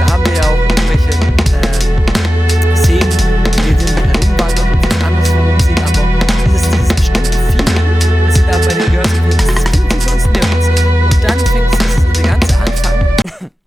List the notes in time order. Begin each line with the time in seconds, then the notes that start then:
Already playing: E2 E3 G3 F#4 B4
0.08 kick, closed hi-hat
0.26 snare, closed hi-hat
0.35 shaker
0.42 E1, closed hi-hat
0.70 snare
0.77 snare, closed hi-hat
0.87 shaker
0.94 E2, kick
1.12 closed hi-hat
1.22 snare
1.29 kick
1.39 snare
1.46 E1 A4, kick, closed hi-hat
1.63 snare, closed hi-hat
1.73 shaker
1.81 closed hi-hat
1.98 kick
2.08 snare
2.15 E2, snare, closed hi-hat, shaker
2.25 snare
2.49 closed hi-hat, shaker
2.84 kick, closed hi-hat
3.01 snare, closed hi-hat
3.11 shaker
3.19 E1, closed hi-hat
3.45 snare
3.53 closed hi-hat
3.58 snare
3.63 shaker
3.70 E1, kick
3.80 closed hi-hat
3.87 closed hi-hat
3.97 snare
4.05 kick
4.14 snare
4.22 E1 B4, kick, closed hi-hat
4.39 snare, closed hi-hat
4.49 shaker
4.57 closed hi-hat
4.74 kick
4.83 snare
4.91 E2, snare, closed hi-hat, shaker
5.01 snare
5.25 closed hi-hat, shaker
5.59 kick, closed hi-hat
5.77 snare, closed hi-hat
5.87 shaker
5.94 E1, closed hi-hat
6.21 snare
6.29 snare, closed hi-hat
6.39 shaker
6.46 E2, kick
6.63 closed hi-hat
6.73 snare
6.80 kick
6.90 snare
6.97 E1 A4, kick, closed hi-hat
7.15 snare, closed hi-hat
7.24 shaker
7.32 closed hi-hat
7.49 kick
7.59 snare
7.66 E2, snare, closed hi-hat, shaker
7.76 snare
8.01 closed hi-hat, shaker
8.35 kick, closed hi-hat
8.53 closed hi-hat
8.62 shaker
8.70 closed hi-hat
8.80 snare
8.87 kick
9.04 E2, snare, closed hi-hat
9.14 shaker
9.31 closed hi-hat
9.39 E1, cross-stick, closed hi-hat
9.49 cross-stick
9.56 cross-stick
9.66 cross-stick, closed hi-hat
9.73 E1 B4, kick, closed hi-hat
9.91 snare, closed hi-hat
10.00 shaker
10.08 closed hi-hat
10.25 kick
10.35 snare
10.42 E2, snare, closed hi-hat, shaker
10.52 snare
10.77 closed hi-hat, shaker
11.11 kick, closed hi-hat
11.29 snare, closed hi-hat
11.38 shaker
11.46 E1, closed hi-hat
11.73 snare
11.80 snare, closed hi-hat
11.90 shaker
11.97 E2, kick
12.15 closed hi-hat
12.24 snare
12.32 kick
12.42 snare
12.49 E1 D5, kick, closed hi-hat
12.67 snare, closed hi-hat
12.76 shaker
12.84 closed hi-hat
13.01 kick
13.18 E2, snare, closed hi-hat, shaker